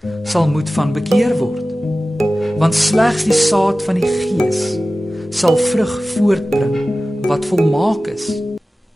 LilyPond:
<<
  \new Staff \with { instrumentName = "Kalimba" } { \time 6/8 \key gis \minor \tempo 4. = 56 r4. b'4. | gis'4 fis'8 ais'4 gis'8 | fis'4. b'4. | gis'4 fis'8 gis'4. | }
  \new Staff \with { instrumentName = "Felt piano" } { \clef bass \time 6/8 \key gis \minor gis,8 dis8 gis8 b4 dis8 | gis,8 dis4 dis'4 b8 | gis,8 e4 b4 gis8 | cis8 gis4 e'4 gis8 | }
>>